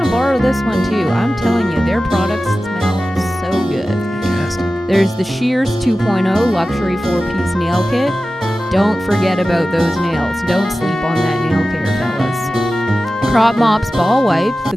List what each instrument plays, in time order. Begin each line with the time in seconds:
Already playing: oboe F#4
0.03 harpsichord F2 A#3 D#4 F#4, cello F2
0.38 harpsichord C#2, cello C#2, oboe F4
0.73 harpsichord F#2 A#3 F4, cello F#2
0.92 oboe F#4
1.07 harpsichord A#2, cello A#2, oboe G#4
1.41 harpsichord F#2 A#3 F4, cello F#2
1.60 oboe A#4
1.76 harpsichord D#2, cello D#2
1.95 oboe C5
2.10 harpsichord F2 C4 D#4 F#4, cello F2
2.28 oboe C#5
2.45 harpsichord G#2, cello G#2, oboe C5
2.64 oboe A#4
2.80 harpsichord F#2 C4 D#4 F#4, cello F#2, oboe G#4
2.99 oboe F#4
3.16 harpsichord F2, cello F2, oboe F#4
3.52 cello F#2, harpsichord F#2 A#3 C4 F4
3.86 harpsichord G#2, cello G#2, oboe F4
4.22 harpsichord F#2 A#3 C4 F4, cello F#2
4.58 harpsichord F2, cello F2
4.93 harpsichord A2 A3 C4 F4, cello A2
5.29 cello C3, harpsichord C3
5.64 cello A2, harpsichord A2 A3 C4 F4
5.99 cello A#2, harpsichord A#2, oboe F4
6.35 cello F2, harpsichord F2 A#3 C#4 F4
6.51 oboe F#4
6.68 cello C#2, harpsichord C#2, oboe G#4
7.03 harpsichord D#2 A#3 C#4 F4, cello D#2
7.20 oboe A#4
7.38 harpsichord F2, cello F2
7.55 oboe C5
7.73 harpsichord A2 A3 D#4 F4, cello A2
7.89 oboe C#5
8.06 harpsichord C3, cello C3, oboe C5
8.24 oboe A#4
8.41 harpsichord A2 A3 D#4 F4, cello A2, oboe A4
8.59 oboe C5
8.76 cello F#2, harpsichord F#2, oboe A#4
9.11 cello G#2, harpsichord G#2 A#3 C#4 F#4, oboe G#4
9.44 harpsichord F#2, cello F#2, oboe A#4
9.78 cello F2, harpsichord F2 A#3 C#4 F#4
9.96 oboe C5
10.13 cello D#2, harpsichord D#2, oboe A#4
10.47 cello A#2, harpsichord A#2 A#3 D#4 F#4
10.64 oboe G#4
10.81 harpsichord D#3, cello D#3, oboe F#4
11.15 harpsichord A#2 A#3 D#4 F#4, cello A#2
11.50 cello F#2, harpsichord F#2, oboe D#4
11.84 cello G#2, harpsichord G#2 A#3 D#4 F#4
12.02 oboe F4
12.19 cello C3, harpsichord C3, oboe F#4
12.53 cello A#2, harpsichord A#2 A#3 D#4 F#4
12.71 oboe A#4
12.88 harpsichord G#2, cello G#2
13.05 oboe C5
13.22 cello C3, harpsichord C3 G#3 D#4 F#4
13.41 oboe G#4
13.57 harpsichord D#3, cello D#3, oboe A#4
13.92 harpsichord C3 G#3 D#4 F#4, cello C3, oboe C5
14.28 harpsichord C#3, cello C#3, oboe C5
14.65 harpsichord C3 G#3 C#4 F4, cello C3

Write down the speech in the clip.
to borrow this one too. I'm telling you, their products smell so good. Fantastic. There's the Shears 2.0 Luxury 4 piece nail kit. Don't forget about those nails. Don't sleep on that nail care, fellas. Crop Mops Ball Wipes, the